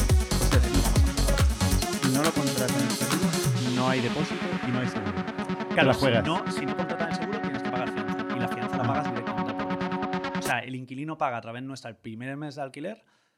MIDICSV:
0, 0, Header, 1, 8, 480
1, 0, Start_track
1, 0, Tempo, 431655
1, 106, Time_signature, 4, 2, 24, 8
1, 11694, End_track
2, 0, Start_track
2, 0, Title_t, "Ambient pad"
2, 0, Program_c, 0, 92
2, 0, Note_on_c, 0, 73, 76
2, 3946, Note_off_c, 0, 73, 0
2, 3946, Note_on_c, 0, 61, 85
2, 4138, Note_on_c, 0, 66, 77
2, 4202, Note_on_c, 0, 78, 77
2, 4619, Note_on_c, 0, 73, 74
2, 11694, Note_off_c, 0, 61, 0
2, 11694, Note_off_c, 0, 66, 0
2, 11694, Note_off_c, 0, 73, 0
2, 11694, Note_off_c, 0, 78, 0
2, 11694, End_track
3, 0, Start_track
3, 0, Title_t, "Synth drone"
3, 0, Program_c, 1, 95
3, 0, Note_on_c, 1, 54, 78
3, 0, Note_on_c, 1, 66, 79
3, 105, Note_on_c, 1, 68, 78
3, 129, Note_off_c, 1, 66, 0
3, 3932, Note_off_c, 1, 54, 0
3, 3945, Note_on_c, 1, 54, 76
3, 3945, Note_on_c, 1, 66, 73
3, 3969, Note_off_c, 1, 68, 0
3, 11649, Note_off_c, 1, 66, 0
3, 11694, Note_off_c, 1, 54, 0
3, 11694, End_track
4, 0, Start_track
4, 0, Title_t, "Supersaw synth"
4, 0, Program_c, 2, 81
4, 105, Note_on_c, 2, 66, 102
4, 220, Note_off_c, 2, 66, 0
4, 705, Note_on_c, 2, 65, 96
4, 877, Note_off_c, 2, 65, 0
4, 1065, Note_on_c, 2, 61, 96
4, 1237, Note_off_c, 2, 61, 0
4, 1425, Note_on_c, 2, 61, 93
4, 1598, Note_off_c, 2, 61, 0
4, 1785, Note_on_c, 2, 61, 87
4, 1900, Note_off_c, 2, 61, 0
4, 2024, Note_on_c, 2, 65, 102
4, 2140, Note_off_c, 2, 65, 0
4, 2625, Note_on_c, 2, 61, 96
4, 2797, Note_off_c, 2, 61, 0
4, 2984, Note_on_c, 2, 61, 99
4, 3157, Note_off_c, 2, 61, 0
4, 3345, Note_on_c, 2, 61, 96
4, 3517, Note_off_c, 2, 61, 0
4, 3705, Note_on_c, 2, 65, 88
4, 3820, Note_off_c, 2, 65, 0
4, 11624, Note_on_c, 2, 66, 100
4, 11694, Note_off_c, 2, 66, 0
4, 11694, End_track
5, 0, Start_track
5, 0, Title_t, "Acid bass"
5, 0, Program_c, 3, 38
5, 106, Note_on_c, 3, 54, 88
5, 154, Note_off_c, 3, 54, 0
5, 226, Note_on_c, 3, 57, 73
5, 255, Note_off_c, 3, 57, 0
5, 346, Note_on_c, 3, 56, 80
5, 394, Note_off_c, 3, 56, 0
5, 466, Note_on_c, 3, 54, 80
5, 514, Note_off_c, 3, 54, 0
5, 585, Note_on_c, 3, 57, 85
5, 614, Note_off_c, 3, 57, 0
5, 705, Note_on_c, 3, 56, 77
5, 754, Note_off_c, 3, 56, 0
5, 825, Note_on_c, 3, 54, 76
5, 874, Note_off_c, 3, 54, 0
5, 945, Note_on_c, 3, 57, 79
5, 974, Note_off_c, 3, 57, 0
5, 1066, Note_on_c, 3, 56, 83
5, 1114, Note_off_c, 3, 56, 0
5, 1186, Note_on_c, 3, 54, 81
5, 1234, Note_off_c, 3, 54, 0
5, 1305, Note_on_c, 3, 57, 80
5, 1335, Note_off_c, 3, 57, 0
5, 1425, Note_on_c, 3, 56, 79
5, 1474, Note_off_c, 3, 56, 0
5, 1546, Note_on_c, 3, 54, 82
5, 1594, Note_off_c, 3, 54, 0
5, 1665, Note_on_c, 3, 57, 80
5, 1695, Note_off_c, 3, 57, 0
5, 1785, Note_on_c, 3, 56, 79
5, 1834, Note_off_c, 3, 56, 0
5, 1905, Note_on_c, 3, 54, 78
5, 1954, Note_off_c, 3, 54, 0
5, 2026, Note_on_c, 3, 57, 88
5, 2055, Note_off_c, 3, 57, 0
5, 2145, Note_on_c, 3, 56, 77
5, 2194, Note_off_c, 3, 56, 0
5, 2265, Note_on_c, 3, 54, 81
5, 2314, Note_off_c, 3, 54, 0
5, 2385, Note_on_c, 3, 57, 74
5, 2414, Note_off_c, 3, 57, 0
5, 2505, Note_on_c, 3, 56, 81
5, 2554, Note_off_c, 3, 56, 0
5, 2625, Note_on_c, 3, 54, 77
5, 2674, Note_off_c, 3, 54, 0
5, 2745, Note_on_c, 3, 57, 76
5, 2775, Note_off_c, 3, 57, 0
5, 2865, Note_on_c, 3, 56, 78
5, 2914, Note_off_c, 3, 56, 0
5, 2985, Note_on_c, 3, 54, 87
5, 3034, Note_off_c, 3, 54, 0
5, 3105, Note_on_c, 3, 57, 78
5, 3225, Note_on_c, 3, 54, 79
5, 3242, Note_off_c, 3, 57, 0
5, 3274, Note_off_c, 3, 54, 0
5, 3345, Note_on_c, 3, 57, 76
5, 3394, Note_off_c, 3, 57, 0
5, 3465, Note_on_c, 3, 54, 83
5, 3538, Note_off_c, 3, 54, 0
5, 3586, Note_on_c, 3, 54, 78
5, 3634, Note_off_c, 3, 54, 0
5, 3706, Note_on_c, 3, 54, 79
5, 3754, Note_off_c, 3, 54, 0
5, 3825, Note_on_c, 3, 54, 75
5, 3874, Note_off_c, 3, 54, 0
5, 3945, Note_on_c, 3, 54, 84
5, 3994, Note_off_c, 3, 54, 0
5, 4065, Note_on_c, 3, 57, 72
5, 4094, Note_off_c, 3, 57, 0
5, 4185, Note_on_c, 3, 56, 77
5, 4234, Note_off_c, 3, 56, 0
5, 4305, Note_on_c, 3, 54, 75
5, 4354, Note_off_c, 3, 54, 0
5, 4425, Note_on_c, 3, 57, 78
5, 4454, Note_off_c, 3, 57, 0
5, 4545, Note_on_c, 3, 56, 74
5, 4594, Note_off_c, 3, 56, 0
5, 4665, Note_on_c, 3, 54, 76
5, 4714, Note_off_c, 3, 54, 0
5, 4785, Note_on_c, 3, 57, 77
5, 4814, Note_off_c, 3, 57, 0
5, 4905, Note_on_c, 3, 56, 78
5, 4954, Note_off_c, 3, 56, 0
5, 5025, Note_on_c, 3, 54, 75
5, 5074, Note_off_c, 3, 54, 0
5, 5145, Note_on_c, 3, 57, 77
5, 5175, Note_off_c, 3, 57, 0
5, 5266, Note_on_c, 3, 56, 76
5, 5314, Note_off_c, 3, 56, 0
5, 5385, Note_on_c, 3, 54, 82
5, 5434, Note_off_c, 3, 54, 0
5, 5506, Note_on_c, 3, 57, 77
5, 5535, Note_off_c, 3, 57, 0
5, 5625, Note_on_c, 3, 56, 73
5, 5674, Note_off_c, 3, 56, 0
5, 5745, Note_on_c, 3, 54, 75
5, 5794, Note_off_c, 3, 54, 0
5, 5865, Note_on_c, 3, 57, 88
5, 5894, Note_off_c, 3, 57, 0
5, 5985, Note_on_c, 3, 56, 76
5, 6034, Note_off_c, 3, 56, 0
5, 6105, Note_on_c, 3, 54, 81
5, 6154, Note_off_c, 3, 54, 0
5, 6225, Note_on_c, 3, 57, 76
5, 6254, Note_off_c, 3, 57, 0
5, 6345, Note_on_c, 3, 56, 85
5, 6394, Note_off_c, 3, 56, 0
5, 6465, Note_on_c, 3, 54, 75
5, 6514, Note_off_c, 3, 54, 0
5, 6585, Note_on_c, 3, 57, 75
5, 6614, Note_off_c, 3, 57, 0
5, 6705, Note_on_c, 3, 56, 75
5, 6754, Note_off_c, 3, 56, 0
5, 6825, Note_on_c, 3, 54, 80
5, 6874, Note_off_c, 3, 54, 0
5, 6945, Note_on_c, 3, 57, 76
5, 6974, Note_off_c, 3, 57, 0
5, 7066, Note_on_c, 3, 56, 78
5, 7114, Note_off_c, 3, 56, 0
5, 7185, Note_on_c, 3, 54, 73
5, 7234, Note_off_c, 3, 54, 0
5, 7305, Note_on_c, 3, 57, 86
5, 7334, Note_off_c, 3, 57, 0
5, 7425, Note_on_c, 3, 56, 75
5, 7474, Note_off_c, 3, 56, 0
5, 7546, Note_on_c, 3, 54, 73
5, 7594, Note_off_c, 3, 54, 0
5, 7665, Note_on_c, 3, 57, 77
5, 7694, Note_off_c, 3, 57, 0
5, 7785, Note_on_c, 3, 56, 86
5, 7834, Note_off_c, 3, 56, 0
5, 7905, Note_on_c, 3, 54, 75
5, 7954, Note_off_c, 3, 54, 0
5, 8025, Note_on_c, 3, 57, 76
5, 8054, Note_off_c, 3, 57, 0
5, 8146, Note_on_c, 3, 56, 75
5, 8194, Note_off_c, 3, 56, 0
5, 8265, Note_on_c, 3, 54, 80
5, 8314, Note_off_c, 3, 54, 0
5, 8385, Note_on_c, 3, 57, 78
5, 8414, Note_off_c, 3, 57, 0
5, 8505, Note_on_c, 3, 56, 74
5, 8554, Note_off_c, 3, 56, 0
5, 8626, Note_on_c, 3, 54, 78
5, 8674, Note_off_c, 3, 54, 0
5, 8745, Note_on_c, 3, 57, 81
5, 8774, Note_off_c, 3, 57, 0
5, 8865, Note_on_c, 3, 56, 75
5, 8914, Note_off_c, 3, 56, 0
5, 8985, Note_on_c, 3, 54, 78
5, 9034, Note_off_c, 3, 54, 0
5, 9105, Note_on_c, 3, 57, 76
5, 9134, Note_off_c, 3, 57, 0
5, 9225, Note_on_c, 3, 56, 82
5, 9274, Note_off_c, 3, 56, 0
5, 9345, Note_on_c, 3, 54, 74
5, 9394, Note_off_c, 3, 54, 0
5, 9465, Note_on_c, 3, 57, 71
5, 9494, Note_off_c, 3, 57, 0
5, 9585, Note_on_c, 3, 56, 74
5, 9634, Note_off_c, 3, 56, 0
5, 9705, Note_on_c, 3, 54, 86
5, 9754, Note_off_c, 3, 54, 0
5, 9825, Note_on_c, 3, 57, 76
5, 9855, Note_off_c, 3, 57, 0
5, 9946, Note_on_c, 3, 56, 78
5, 9994, Note_off_c, 3, 56, 0
5, 10066, Note_on_c, 3, 54, 72
5, 10114, Note_off_c, 3, 54, 0
5, 10185, Note_on_c, 3, 57, 83
5, 10214, Note_off_c, 3, 57, 0
5, 10305, Note_on_c, 3, 56, 72
5, 10354, Note_off_c, 3, 56, 0
5, 10425, Note_on_c, 3, 54, 73
5, 10474, Note_off_c, 3, 54, 0
5, 10545, Note_on_c, 3, 57, 78
5, 10574, Note_off_c, 3, 57, 0
5, 10665, Note_on_c, 3, 56, 82
5, 10714, Note_off_c, 3, 56, 0
5, 10785, Note_on_c, 3, 54, 77
5, 10834, Note_off_c, 3, 54, 0
5, 10905, Note_on_c, 3, 54, 104
5, 10978, Note_off_c, 3, 54, 0
5, 11025, Note_on_c, 3, 54, 72
5, 11074, Note_off_c, 3, 54, 0
5, 11145, Note_on_c, 3, 56, 84
5, 11174, Note_off_c, 3, 56, 0
5, 11265, Note_on_c, 3, 54, 103
5, 11314, Note_off_c, 3, 54, 0
5, 11385, Note_on_c, 3, 61, 97
5, 11434, Note_off_c, 3, 61, 0
5, 11505, Note_on_c, 3, 54, 95
5, 11554, Note_off_c, 3, 54, 0
5, 11625, Note_on_c, 3, 57, 84
5, 11674, Note_off_c, 3, 57, 0
5, 11694, End_track
6, 0, Start_track
6, 0, Title_t, "Analog synth bass"
6, 0, Program_c, 4, 38
6, 345, Note_on_c, 4, 30, 93
6, 416, Note_off_c, 4, 30, 0
6, 465, Note_on_c, 4, 30, 81
6, 536, Note_off_c, 4, 30, 0
6, 825, Note_on_c, 4, 30, 99
6, 896, Note_off_c, 4, 30, 0
6, 945, Note_on_c, 4, 30, 80
6, 1016, Note_off_c, 4, 30, 0
6, 1305, Note_on_c, 4, 30, 91
6, 1376, Note_off_c, 4, 30, 0
6, 1425, Note_on_c, 4, 30, 83
6, 1496, Note_off_c, 4, 30, 0
6, 1785, Note_on_c, 4, 42, 96
6, 1856, Note_off_c, 4, 42, 0
6, 1905, Note_on_c, 4, 30, 80
6, 1976, Note_off_c, 4, 30, 0
6, 11694, End_track
7, 0, Start_track
7, 0, Title_t, "Downlifter"
7, 0, Program_c, 5, 103
7, 3945, Note_on_c, 5, 60, 70
7, 7785, Note_off_c, 5, 60, 0
7, 11694, End_track
8, 0, Start_track
8, 0, Title_t, "Drums"
8, 103, Note_on_c, 9, 82, 62
8, 105, Note_on_c, 9, 36, 114
8, 106, Note_on_c, 9, 42, 96
8, 106, Note_on_c, 9, 51, 69
8, 214, Note_off_c, 9, 82, 0
8, 216, Note_off_c, 9, 36, 0
8, 217, Note_off_c, 9, 42, 0
8, 217, Note_off_c, 9, 51, 0
8, 223, Note_on_c, 9, 82, 37
8, 226, Note_on_c, 9, 42, 40
8, 334, Note_off_c, 9, 82, 0
8, 337, Note_off_c, 9, 42, 0
8, 345, Note_on_c, 9, 46, 106
8, 457, Note_off_c, 9, 46, 0
8, 465, Note_on_c, 9, 42, 42
8, 467, Note_on_c, 9, 82, 81
8, 577, Note_off_c, 9, 42, 0
8, 579, Note_off_c, 9, 82, 0
8, 581, Note_on_c, 9, 82, 58
8, 585, Note_on_c, 9, 36, 113
8, 585, Note_on_c, 9, 39, 127
8, 585, Note_on_c, 9, 42, 97
8, 585, Note_on_c, 9, 51, 75
8, 692, Note_off_c, 9, 82, 0
8, 696, Note_off_c, 9, 36, 0
8, 697, Note_off_c, 9, 39, 0
8, 697, Note_off_c, 9, 42, 0
8, 697, Note_off_c, 9, 51, 0
8, 703, Note_on_c, 9, 82, 35
8, 705, Note_on_c, 9, 42, 43
8, 815, Note_off_c, 9, 82, 0
8, 817, Note_off_c, 9, 42, 0
8, 825, Note_on_c, 9, 46, 101
8, 936, Note_off_c, 9, 46, 0
8, 941, Note_on_c, 9, 82, 77
8, 945, Note_on_c, 9, 42, 43
8, 1052, Note_off_c, 9, 82, 0
8, 1057, Note_off_c, 9, 42, 0
8, 1063, Note_on_c, 9, 82, 57
8, 1065, Note_on_c, 9, 36, 117
8, 1065, Note_on_c, 9, 42, 100
8, 1065, Note_on_c, 9, 51, 75
8, 1174, Note_off_c, 9, 82, 0
8, 1176, Note_off_c, 9, 36, 0
8, 1176, Note_off_c, 9, 42, 0
8, 1176, Note_off_c, 9, 51, 0
8, 1185, Note_on_c, 9, 42, 42
8, 1185, Note_on_c, 9, 82, 38
8, 1296, Note_off_c, 9, 42, 0
8, 1296, Note_off_c, 9, 82, 0
8, 1305, Note_on_c, 9, 46, 103
8, 1416, Note_off_c, 9, 46, 0
8, 1418, Note_on_c, 9, 82, 82
8, 1425, Note_on_c, 9, 42, 41
8, 1529, Note_off_c, 9, 82, 0
8, 1536, Note_off_c, 9, 42, 0
8, 1543, Note_on_c, 9, 82, 58
8, 1545, Note_on_c, 9, 36, 115
8, 1545, Note_on_c, 9, 39, 118
8, 1545, Note_on_c, 9, 42, 93
8, 1545, Note_on_c, 9, 51, 69
8, 1654, Note_off_c, 9, 82, 0
8, 1656, Note_off_c, 9, 36, 0
8, 1657, Note_off_c, 9, 39, 0
8, 1657, Note_off_c, 9, 42, 0
8, 1657, Note_off_c, 9, 51, 0
8, 1665, Note_on_c, 9, 42, 39
8, 1670, Note_on_c, 9, 82, 37
8, 1776, Note_off_c, 9, 42, 0
8, 1781, Note_off_c, 9, 82, 0
8, 1785, Note_on_c, 9, 46, 102
8, 1896, Note_off_c, 9, 46, 0
8, 1905, Note_on_c, 9, 42, 42
8, 1907, Note_on_c, 9, 82, 76
8, 2016, Note_off_c, 9, 42, 0
8, 2018, Note_off_c, 9, 82, 0
8, 2020, Note_on_c, 9, 82, 64
8, 2025, Note_on_c, 9, 42, 94
8, 2025, Note_on_c, 9, 51, 69
8, 2132, Note_off_c, 9, 82, 0
8, 2137, Note_off_c, 9, 42, 0
8, 2137, Note_off_c, 9, 51, 0
8, 2145, Note_on_c, 9, 42, 43
8, 2147, Note_on_c, 9, 82, 37
8, 2256, Note_off_c, 9, 42, 0
8, 2258, Note_off_c, 9, 82, 0
8, 2265, Note_on_c, 9, 39, 66
8, 2265, Note_on_c, 9, 46, 107
8, 2376, Note_off_c, 9, 39, 0
8, 2376, Note_off_c, 9, 46, 0
8, 2382, Note_on_c, 9, 82, 80
8, 2385, Note_on_c, 9, 42, 43
8, 2494, Note_off_c, 9, 82, 0
8, 2496, Note_off_c, 9, 42, 0
8, 2502, Note_on_c, 9, 82, 67
8, 2505, Note_on_c, 9, 39, 126
8, 2505, Note_on_c, 9, 42, 102
8, 2505, Note_on_c, 9, 51, 74
8, 2613, Note_off_c, 9, 82, 0
8, 2616, Note_off_c, 9, 39, 0
8, 2616, Note_off_c, 9, 42, 0
8, 2616, Note_off_c, 9, 51, 0
8, 2625, Note_on_c, 9, 42, 42
8, 2629, Note_on_c, 9, 82, 34
8, 2736, Note_off_c, 9, 42, 0
8, 2740, Note_off_c, 9, 82, 0
8, 2745, Note_on_c, 9, 46, 100
8, 2856, Note_off_c, 9, 46, 0
8, 2863, Note_on_c, 9, 82, 76
8, 2865, Note_on_c, 9, 42, 44
8, 2974, Note_off_c, 9, 82, 0
8, 2976, Note_off_c, 9, 42, 0
8, 2985, Note_on_c, 9, 42, 103
8, 2985, Note_on_c, 9, 51, 73
8, 2988, Note_on_c, 9, 82, 65
8, 3096, Note_off_c, 9, 42, 0
8, 3096, Note_off_c, 9, 51, 0
8, 3100, Note_off_c, 9, 82, 0
8, 3104, Note_on_c, 9, 82, 39
8, 3105, Note_on_c, 9, 42, 44
8, 3215, Note_off_c, 9, 82, 0
8, 3216, Note_off_c, 9, 42, 0
8, 3225, Note_on_c, 9, 38, 60
8, 3225, Note_on_c, 9, 46, 100
8, 3336, Note_off_c, 9, 38, 0
8, 3336, Note_off_c, 9, 46, 0
8, 3345, Note_on_c, 9, 42, 40
8, 3356, Note_on_c, 9, 82, 81
8, 3456, Note_off_c, 9, 42, 0
8, 3465, Note_on_c, 9, 38, 78
8, 3465, Note_on_c, 9, 39, 126
8, 3465, Note_on_c, 9, 42, 94
8, 3465, Note_on_c, 9, 51, 73
8, 3467, Note_off_c, 9, 82, 0
8, 3474, Note_on_c, 9, 82, 61
8, 3576, Note_off_c, 9, 38, 0
8, 3576, Note_off_c, 9, 39, 0
8, 3576, Note_off_c, 9, 42, 0
8, 3576, Note_off_c, 9, 51, 0
8, 3581, Note_off_c, 9, 82, 0
8, 3581, Note_on_c, 9, 82, 38
8, 3585, Note_on_c, 9, 42, 42
8, 3585, Note_on_c, 9, 47, 72
8, 3693, Note_off_c, 9, 82, 0
8, 3696, Note_off_c, 9, 42, 0
8, 3696, Note_off_c, 9, 47, 0
8, 3705, Note_on_c, 9, 46, 109
8, 3814, Note_on_c, 9, 82, 79
8, 3816, Note_off_c, 9, 46, 0
8, 3825, Note_on_c, 9, 42, 43
8, 3825, Note_on_c, 9, 45, 92
8, 3926, Note_off_c, 9, 82, 0
8, 3936, Note_off_c, 9, 42, 0
8, 3936, Note_off_c, 9, 45, 0
8, 11625, Note_on_c, 9, 82, 65
8, 11694, Note_off_c, 9, 82, 0
8, 11694, End_track
0, 0, End_of_file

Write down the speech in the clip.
O sea, eh, si, lo vamos a empujar bastante más. si no lo contratan el seguro, no hay depósito y no hay seguro. Claro, la si no, si no contratan el seguro tienes que pagar fianza y la fianza la Ah. pagas directamente al propietario. O sea, el inquilino paga a través nuestra el primer mes de alquiler,